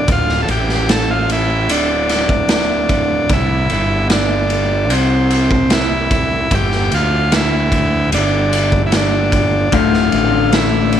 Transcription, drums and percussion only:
0.08 kick loud
0.08 ride medium
0.29 snare soft
0.48 ride medium
0.69 snare soft
0.89 snare loud
0.89 ride medium
1.29 ride medium
1.69 ride medium
2.09 snare soft
2.09 ride medium
2.29 kick medium
2.49 snare loud
2.49 ride medium
2.89 kick medium
2.89 ride medium
3.29 kick loud
3.29 ride medium
3.70 ride soft
4.10 snare medium
4.10 ride medium
4.50 ride medium
4.90 ride medium
5.30 ride medium
5.51 kick medium
5.70 snare medium
5.70 ride medium
6.11 kick medium
6.11 ride medium
6.51 kick medium
6.51 ride medium
6.72 snare soft
6.92 ride medium
7.32 snare medium
7.32 ride medium
7.72 kick medium
7.72 ride medium
8.12 ride medium
8.53 ride medium
8.72 kick medium
8.92 snare medium
8.92 ride medium
9.32 kick medium
9.32 ride medium
9.72 kick loud
9.72 ride medium
9.94 snare soft
10.12 ride medium
10.52 snare loud
10.52 ride medium
10.92 ride medium

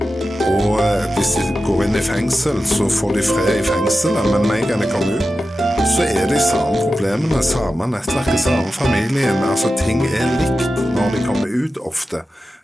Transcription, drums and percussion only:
0.01 high bongo medium
0.01 long guiro medium
0.21 high bongo soft
0.40 high bongo medium
0.40 short guiro medium
0.59 high bongo soft
0.59 short guiro medium
0.79 high bongo medium
0.79 long guiro medium
1.17 high bongo medium
1.17 low bongo medium
1.17 short guiro medium
1.36 high bongo soft
1.36 short guiro medium
1.55 high bongo medium
1.55 long guiro medium
1.94 high bongo medium
1.94 short guiro medium
2.13 high bongo soft
2.13 short guiro medium
2.32 high bongo medium
2.32 long guiro medium
2.52 high bongo soft
2.71 high bongo medium
2.71 low bongo medium
2.71 short guiro medium
2.90 high bongo soft
2.90 short guiro medium
3.09 high bongo medium
3.09 long guiro medium
3.29 high bongo soft
3.47 high bongo medium
3.47 short guiro medium
3.67 high bongo soft
3.67 short guiro medium
3.86 high bongo medium
3.86 long guiro medium
4.24 high bongo medium
4.24 low bongo medium
4.24 short guiro medium
4.43 high bongo soft
4.43 short guiro medium
4.62 high bongo medium
4.62 long guiro medium
5.01 high bongo medium
5.01 short guiro medium
5.20 high bongo soft
5.20 short guiro medium
5.39 high bongo medium
5.39 long guiro medium
5.59 high bongo soft
5.78 high bongo medium
5.78 low bongo medium
5.78 short guiro medium
5.97 high bongo soft
5.97 short guiro medium
6.16 high bongo medium
6.16 long guiro medium
6.36 high bongo soft
6.55 high bongo medium
6.55 short guiro medium
6.74 high bongo soft
6.74 short guiro medium
6.93 high bongo medium
6.93 long guiro medium
7.31 high bongo medium
7.31 low bongo medium
7.31 short guiro medium
7.50 high bongo soft
7.50 short guiro medium
8.08 high bongo loud
8.08 long guiro medium
8.27 high bongo medium
8.27 long guiro loud
8.45 high bongo loud
8.45 long guiro loud
8.84 high bongo loud
8.84 long guiro loud
9.23 cowbell loud
9.23 long guiro medium
9.61 cowbell medium
9.61 short guiro medium
9.81 cowbell medium
9.81 short guiro medium
10.00 cowbell loud
10.00 long guiro medium
10.39 cowbell medium
10.39 short guiro medium
10.58 cowbell medium
10.58 short guiro medium
10.77 cowbell loud
10.77 long guiro medium
11.16 cowbell medium
11.16 short guiro medium
11.35 cowbell medium
11.35 short guiro medium

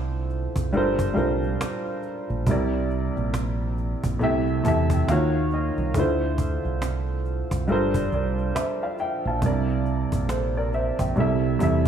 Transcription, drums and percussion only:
0.30 cajon slap soft
0.56 cajon bass medium
0.73 cajon slap soft
0.99 cajon bass medium
1.17 cajon slap soft
1.43 cajon slap soft
1.61 cajon slap loud
1.61 cajon slap medium
1.87 cajon slap soft
2.02 cajon slap soft
2.29 cajon slap soft
2.47 cajon bass loud
2.90 cajon slap soft
3.16 cajon slap soft
3.34 cajon slap loud
3.34 cajon slap medium
3.77 cajon slap soft
4.04 cajon bass medium
4.20 cajon slap soft
4.47 cajon slap soft
4.65 cajon bass medium
4.90 cajon bass loud
4.90 cajon slap soft
5.08 cajon slap loud
5.08 cajon slap medium
5.35 cajon slap soft
5.50 cajon slap soft
5.77 cajon slap soft
5.94 cajon bass loud
6.38 cajon bass medium
6.64 cajon slap soft
6.82 cajon slap loud
6.82 cajon slap medium
7.25 cajon slap soft
7.51 cajon bass medium
7.68 cajon slap soft
7.94 cajon bass medium
8.12 cajon slap soft
8.38 cajon slap soft
8.56 cajon slap loud
8.56 cajon slap medium
8.82 cajon slap soft
8.98 cajon slap soft
9.25 cajon slap soft
9.42 cajon bass loud
9.69 cajon slap soft
9.86 cajon slap soft
10.12 cajon bass medium
10.29 cajon slap loud
10.29 cajon slap medium
10.55 cajon slap soft
10.73 cajon slap soft
10.99 cajon bass medium
11.16 cajon slap soft
11.42 cajon slap soft
11.60 cajon bass medium

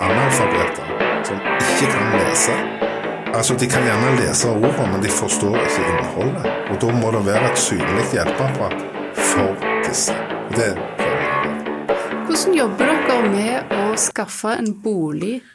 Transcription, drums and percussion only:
0.09 snare loud
0.09 open hi-hat medium
0.32 kick loud
0.32 open hi-hat medium
0.55 kick medium
0.55 open hi-hat medium
0.78 open hi-hat soft
1.00 snare medium
1.00 open hi-hat medium
1.23 open hi-hat soft
1.45 high tom medium
1.68 snare medium
1.78 mid tom medium
1.90 mid tom medium
2.13 snare medium
2.25 snare medium
2.35 kick medium
2.35 crash medium
2.58 kick medium
2.58 open hi-hat soft
2.81 snare medium
2.81 open hi-hat medium
3.04 kick medium
3.04 open hi-hat soft
3.26 kick loud
3.26 open hi-hat medium
3.50 open hi-hat soft
3.73 snare medium
3.73 open hi-hat medium
3.94 kick medium
3.94 open hi-hat soft
4.07 snare soft
4.18 kick medium
4.18 open hi-hat medium
4.40 kick medium
4.40 open hi-hat soft
4.63 snare medium
4.63 open hi-hat medium
4.85 kick medium
4.85 open hi-hat soft
5.07 kick loud
5.07 open hi-hat medium
5.31 open hi-hat soft
5.53 snare medium
5.53 open hi-hat soft
5.76 kick medium
5.76 open hi-hat soft
5.98 kick medium
5.98 open hi-hat medium
6.21 kick medium
6.21 open hi-hat soft
6.44 snare medium
6.44 open hi-hat medium
6.66 kick medium
6.66 open hi-hat soft
6.89 kick medium
6.89 open hi-hat medium
7.12 open hi-hat soft
7.34 snare medium
7.34 open hi-hat medium
7.57 kick medium
7.57 open hi-hat soft
7.80 kick medium
7.80 open hi-hat medium
8.03 kick medium
8.03 open hi-hat soft
8.25 snare medium
8.25 open hi-hat medium
8.48 kick medium
8.48 open hi-hat soft
8.71 kick loud
8.71 open hi-hat medium
8.94 snare soft
8.94 open hi-hat soft
9.17 snare medium
9.17 open hi-hat medium
9.39 kick medium
9.39 open hi-hat soft
9.61 kick medium
9.61 open hi-hat soft
9.84 kick medium
9.84 open hi-hat soft
10.07 snare medium
10.07 open hi-hat medium
10.30 kick medium
10.30 open hi-hat soft
10.52 kick medium
10.52 open hi-hat medium
10.76 snare soft
10.76 open hi-hat soft
10.99 snare medium
10.99 open hi-hat medium
11.20 kick medium
11.20 open hi-hat soft
11.43 kick medium
11.43 open hi-hat medium
11.65 kick medium
11.65 open hi-hat soft
11.88 snare medium
11.88 open hi-hat medium
12.11 kick medium
12.11 open hi-hat soft
12.34 kick loud
12.34 open hi-hat medium
12.57 open hi-hat soft
12.80 snare medium
12.80 open hi-hat medium
13.02 kick medium
13.02 open hi-hat soft
13.14 snare soft
13.25 kick loud
13.25 open hi-hat medium
13.48 kick medium
13.48 open hi-hat soft
13.70 snare medium
13.70 open hi-hat soft
13.94 kick medium
13.94 open hi-hat soft

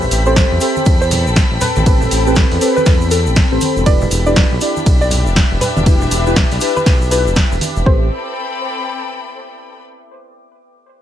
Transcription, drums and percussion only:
0.02 low conga medium
0.02 shaker soft
0.11 open hi-hat loud
0.11 shaker medium
0.26 shaker soft
0.36 kick loud
0.36 snare loud
0.36 ride medium
0.36 shaker medium
0.60 open hi-hat loud
0.60 shaker medium
0.76 high conga medium
0.76 shaker soft
0.86 kick loud
0.86 ride medium
0.86 shaker soft
1.01 shaker soft
1.11 open hi-hat loud
1.11 low conga medium
1.11 shaker loud
1.27 shaker soft
1.36 kick loud
1.36 snare loud
1.36 ride medium
1.36 shaker medium
1.61 open hi-hat loud
1.61 low conga medium
1.61 shaker medium
1.76 high conga loud
1.76 shaker soft
1.86 kick loud
1.86 ride medium
1.86 shaker medium
2.01 low conga medium
2.01 shaker soft
2.11 open hi-hat loud
2.11 shaker loud
2.27 shaker soft
2.36 kick loud
2.36 snare loud
2.36 ride medium
2.36 shaker medium
2.51 open hi-hat medium
2.61 open hi-hat loud
2.61 shaker medium
2.77 high conga medium
2.77 shaker soft
2.86 kick loud
2.86 snare medium
2.86 ride medium
2.86 shaker soft
3.01 shaker soft
3.11 open hi-hat loud
3.11 shaker medium
3.26 shaker soft
3.36 kick loud
3.36 snare loud
3.36 ride medium
3.36 shaker soft
3.61 open hi-hat loud
3.61 high conga medium
3.61 shaker medium
3.77 shaker soft
3.86 kick loud
3.86 ride medium
3.86 shaker soft
4.01 low conga medium
4.01 shaker soft
4.11 open hi-hat loud
4.11 shaker medium
4.26 shaker soft
4.36 kick loud
4.36 snare loud
4.36 ride medium
4.36 shaker soft
4.61 open hi-hat loud
4.61 shaker medium
4.76 high conga medium
4.76 shaker soft
4.86 kick loud
4.86 ride medium
4.86 shaker medium
5.02 shaker soft
5.11 open hi-hat loud
5.11 low conga medium
5.11 shaker medium
5.26 shaker soft
5.36 kick loud
5.36 snare loud
5.36 ride medium
5.36 shaker medium
5.61 open hi-hat loud
5.61 low conga medium
5.61 shaker medium
5.76 high conga loud
5.76 shaker soft
5.86 kick loud
5.86 ride medium
5.86 shaker medium
6.01 low conga medium
6.01 shaker soft
6.11 open hi-hat loud
6.11 shaker loud
6.26 shaker soft
6.36 kick loud
6.36 snare loud
6.36 ride medium
6.36 shaker soft
6.51 open hi-hat medium
6.51 shaker soft
6.61 open hi-hat loud
6.61 shaker loud
6.76 high conga medium
6.76 shaker soft
6.86 kick loud
6.86 snare medium
6.86 ride medium
6.86 shaker medium
7.02 shaker soft
7.11 open hi-hat loud
7.11 shaker medium
7.27 shaker soft
7.36 kick loud
7.36 snare loud
7.36 ride medium
7.36 shaker medium
7.52 shaker soft
7.61 open hi-hat loud
7.61 high conga medium
7.61 shaker loud
7.76 shaker soft
7.86 kick loud

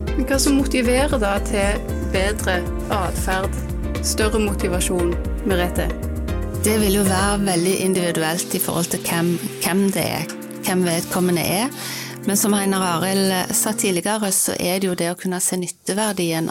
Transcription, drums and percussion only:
0.07 kick loud
0.07 low conga medium
0.07 shaker medium
0.21 shaker medium
0.33 high bongo medium
0.33 shaker loud
0.46 cross-stick medium
0.46 shaker medium
0.59 kick medium
0.59 high bongo medium
0.59 shaker medium
0.72 shaker medium
0.84 cross-stick medium
0.84 shaker loud
0.98 kick medium
0.98 cross-stick loud
0.98 shaker soft
1.11 kick loud
1.11 low conga medium
1.11 shaker medium
1.24 shaker medium
1.36 cross-stick loud
1.36 shaker loud
1.50 low bongo medium
1.50 shaker medium
1.62 kick medium
1.62 high bongo medium
1.62 low conga medium
1.62 shaker medium
1.76 cross-stick loud
1.76 shaker soft
1.89 low bongo medium
1.89 shaker medium
2.02 high bongo medium
2.02 shaker medium
2.14 kick loud
2.14 low conga medium
2.14 shaker medium
2.28 shaker medium
2.39 high bongo medium
2.39 shaker loud
2.54 cross-stick medium
2.54 shaker medium
2.66 kick medium
2.66 high bongo medium
2.66 shaker medium
2.79 shaker medium
2.92 cross-stick medium
2.92 shaker loud
3.05 kick medium
3.05 cross-stick loud
3.05 shaker medium
3.18 kick loud
3.18 low conga medium
3.18 shaker medium
3.31 snare medium
3.31 shaker medium
3.44 cross-stick loud
3.44 shaker loud
3.57 low bongo medium
3.57 shaker medium
3.69 kick medium
3.69 high bongo medium
3.69 low conga medium
3.69 shaker medium
3.83 shaker soft
3.95 cross-stick loud
3.95 snare medium
3.95 low bongo medium
3.95 shaker medium
4.09 high bongo medium
4.09 shaker medium
4.21 kick loud
4.21 low conga medium
4.21 shaker medium
4.35 shaker medium
4.46 high bongo medium
4.46 shaker loud
4.61 cross-stick medium
4.61 shaker medium
4.73 kick medium
4.73 high bongo medium
4.73 shaker medium
4.87 shaker medium
4.99 cross-stick medium
4.99 shaker loud
5.12 kick medium
5.12 cross-stick loud
5.12 shaker medium
5.25 kick loud
5.25 low conga medium
5.25 shaker medium
5.38 shaker medium
5.50 cross-stick loud
5.50 shaker loud
5.64 low bongo medium
5.64 shaker medium
5.76 kick medium
5.76 high bongo medium
5.76 low conga medium
5.76 shaker medium
5.90 cross-stick loud
5.90 shaker soft
6.03 low bongo medium
6.03 shaker medium
6.16 high bongo medium
6.16 shaker soft
6.28 kick loud
6.28 low conga medium
6.28 shaker medium
6.42 shaker medium
6.53 high bongo soft
6.53 low bongo medium
6.53 shaker loud
6.67 cross-stick medium
6.67 low bongo medium
6.67 shaker medium
6.80 kick medium
6.80 high bongo medium
6.80 shaker medium
6.93 shaker medium
7.06 cross-stick medium
7.06 shaker loud
7.19 kick loud
7.19 cross-stick loud
7.19 shaker medium
8.35 shaker medium
8.48 shaker soft
8.61 shaker medium
8.74 shaker medium
8.86 shaker medium
9.00 shaker medium
9.12 shaker medium
9.26 shaker soft
9.38 shaker medium
9.52 shaker medium
9.64 shaker medium
9.78 shaker medium
9.90 shaker medium
10.04 shaker soft
10.16 shaker medium
10.29 shaker soft
10.42 shaker medium
10.55 shaker soft
10.68 shaker medium
10.81 shaker medium
10.93 shaker medium
11.07 shaker medium
11.19 shaker medium
11.33 shaker soft
11.45 shaker medium
11.58 shaker medium
11.71 shaker medium
11.85 shaker medium
11.97 shaker medium
12.11 shaker soft
12.23 shaker medium
12.37 shaker soft
12.49 shaker medium
12.62 shaker soft
12.75 shaker medium
12.88 shaker medium
13.01 shaker medium
13.14 shaker medium
13.26 shaker medium
13.40 shaker soft
13.52 shaker medium
13.66 shaker medium
13.78 shaker medium

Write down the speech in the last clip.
Men Hva som motiverer da til bedre atferd, større motivasjon, Merete? Det vil jo være veldig individuelt i forhold til hvem, hvem det er, hvem vedkommende er. Men som Heinar Arild sa tidligere, så er det jo det å kunne se nytteverdien